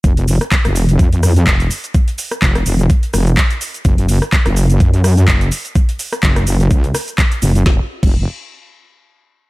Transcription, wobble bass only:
X:1
M:4/4
L:1/16
Q:"Swing 16ths" 1/4=126
K:Gblyd
V:1 name="Wobble bass" clef=bass
F,,,3 z2 F,,,3 F,,4 F,,,2 z2 | z4 F,,,2 F,,,2 z2 F,,,2 z4 | G,,,3 z2 G,,,3 G,,4 G,,,2 z2 | z4 G,,,2 G,,,2 D,,2 z4 G,,,2 |
F,,, z2 F,,,2 z8 z3 |]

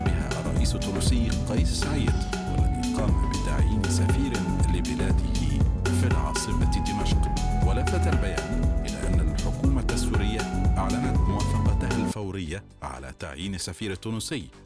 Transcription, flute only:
X:1
M:4/4
L:1/8
Q:"Swing 16ths" 1/4=119
K:F#m
V:1 name="Flute"
e2 d4- d z | f4 b2 a a- | a4- a z3 | b2 g2 g f3 |
e2 e4- e z | f4 b2 a a |]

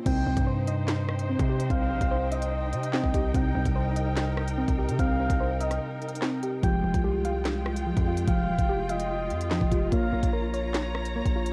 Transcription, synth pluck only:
X:1
M:4/4
L:1/8
Q:1/4=146
K:Cphr
V:1 name="Synth pluck"
C C c e3 C G | C C c e3 C G | C C c e3 C G | C C c e3 C G |
F, F, G f3 F, F | F, F, G f3 F, F | B, B, B d3 B, F |]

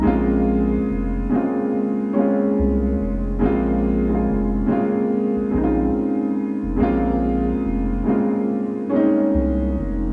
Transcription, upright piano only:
X:1
M:4/4
L:1/16
Q:"Swing 16ths" 1/4=71
K:Bbm
V:1 name="Upright piano"
[D,A,B,CF]4- [D,A,B,CF] z [D,A,B,CF]3 z [A,B,CDF]4- [A,B,CDF] z | [D,A,B,CF]2 z [D,A,B,CF]2 z [D,A,B,CF]3 z [D,A,B,CEF]4- [D,A,B,CEF] z | [D,A,B,CF]4- [D,A,B,CF] z [D,A,B,CF]3 z [A,B,CDE]4- [A,B,CDE] z |]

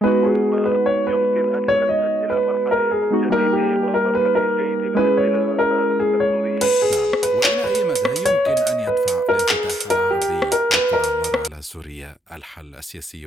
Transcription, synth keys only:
X:1
M:4/4
L:1/8
Q:1/4=146
K:G#m
V:1 name="Synth keys"
[G,B,DF]8- | [G,B,DF]6- [G,B,DF] [G,B,DF] | [=G,A,D=G]8 | [G,CEG]8 |
z8 | z8 | z8 |]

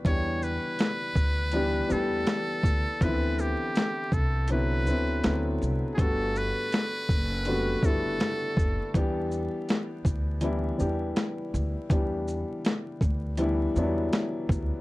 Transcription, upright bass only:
X:1
M:4/4
L:1/16
Q:"Swing 16ths" 1/4=81
K:Em
V:1 name="Upright bass" clef=bass
E,,3 z3 D,,4 E,,2 z2 D,, z | D,,3 z3 C,,4 D,,2 D,,2 C,, z | G,,,3 z3 F,,,4 G,,,2 z2 F,,, z | E,,3 z3 D,,4 E,,2 z2 D,, z |
E,,3 z3 D,,4 E,,2 z2 D,, z |]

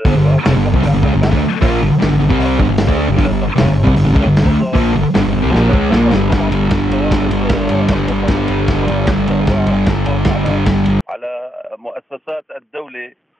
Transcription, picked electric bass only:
X:1
M:4/4
L:1/16
Q:1/4=153
K:Gm
V:1 name="Picked electric bass" clef=bass
G,,, G,,,2 z F,,, G,,,2 C,, G,,, G,,, ^C,, G,,,2 D,, z2 | B,,,2 G,,, z G,,, G,,, G,,, C,,3 G,,, G,,,2 D,,2 G,,, | G,,, G,,,2 z F,,, G,,,2 C,, G,,, G,,, ^C,, G,,,2 D,, z2 | B,,,2 G,,, z G,,, G,,, G,,, C,, B,,,2 ^C,,2 B,,,2 G,,,2 |
z2 G,,,2 G,,,2 G,,,2 G,,,2 G,,,2 G,,,2 G,,,2 | G,,,2 G,,,2 G,,,2 G,,,2 G,,,2 G,,,2 G,,,2 G,,,2 | G,,,2 G,,,2 G,,,2 G,,,2 G,,,2 G,,,2 G,,,2 G,,,2 |]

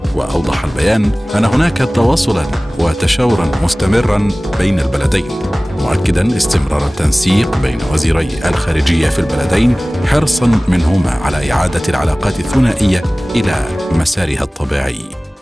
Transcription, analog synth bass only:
X:1
M:4/4
L:1/16
Q:"Swing 16ths" 1/4=120
K:A
V:1 name="Analog synth bass" clef=bass
F,,,3 F,,, z E,,, C,, z F,,, z2 F,, F,,, F,, z F,,- | F,,2 z F,,, z E,,, C,, z F,,, z F,, F,,, F,,, z C,, F,,, | F,,,3 F,,, z E,,, C,, z F,,, z2 F,, F,,, F,, z F,,- | F,,2 z F,,, z E,,, C,, z F,,, z F,, F,,, z2 F,,, ^D,, |
F,,,3 F,,, z F,,, C,, z F,,, z2 F,, F,,, F,, z F,,- | F,,2 z F,,, z F,,, C,, z F,,, z F,,,3 z3 | F,,,3 F,,, z E,,, C,, z F,,, z2 F,, F,,, F,, z F,, |]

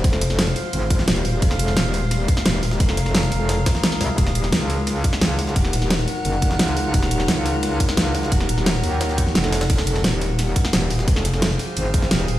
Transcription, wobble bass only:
X:1
M:4/4
L:1/8
Q:1/4=174
K:Fphr
V:1 name="Wobble bass" clef=bass
F,,,3 z A,,,2 E,,,2 | F,,,2 E,,,3 z E,,,2 | F,,,3 F,,,2 z2 C,, | E,,,2 D,,3 z D,,2 |
E,,,3 z G,,,2 D,,2 | E,,,2 D,,3 z D,,2 | E,,,3 E,,3 F,,,2 | F,,,2 E,,,3 z E,,,2 |
F,,,3 z A,,,2 E,,,2 |]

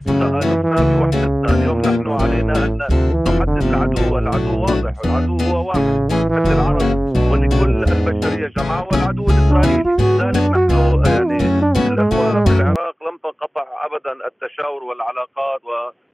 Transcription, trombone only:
X:1
M:4/4
L:1/8
Q:"Swing" 1/4=169
K:A
V:1 name="Trombone" clef=bass
C,2 E, E,3 C,2 | =C, _B,,2 A,, B,, A,,2 z | =C, E,2 D, C,2 B,, A,,- | A,,3 z4 z |
C,2 E, E,2 D, C,2 | B,, C,2 A,, G,,3 z | z4 z D E =F | F B, D F ^E D (3E F D |
C D B, G, A, G, F, E, |]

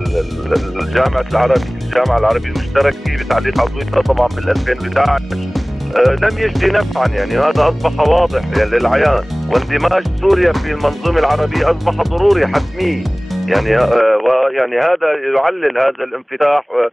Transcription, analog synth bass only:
X:1
M:4/4
L:1/16
Q:1/4=120
K:Ebm
V:1 name="Analog synth bass" clef=bass
E,,,2 E,,, E,, E,,, z E,,2 E,,, z E,,2 B,,, B,,, B,,, z | A,,,2 E,,, E,,, G,,,2 G,,, z A,,, z A,,,2 A,,, A,,, A,,,2 | G,,,2 G,,, G,, G,,, z G,,2 G,,, z G,,2 D,, D,, D,, z | B,,,2 F,,, F,,, A,,,2 A,,, z B,,, z B,,, z B,,, B,,, B,,,2 |
E,,,2 E,,, E,, E,,, z E,,2 E,,, z E,,2 B,,, B,,, B,,, z | A,,,2 E,,, E,,, G,,,2 G,,, z A,,, z A,,,2 A,,, A,,, A,,,2 | G,,,2 G,,, G,, G,,, z G,,2 G,,, z G,,2 D,, D,, D,, z |]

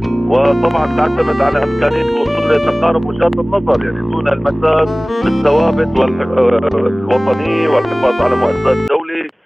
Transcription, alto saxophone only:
X:1
M:4/4
L:1/16
Q:"Swing 16ths" 1/4=81
K:F
V:1 name="Alto saxophone"
z2 F4 G2 A2 B2 d3 z | z16 | z6 C2 G2 F2 G A3 |]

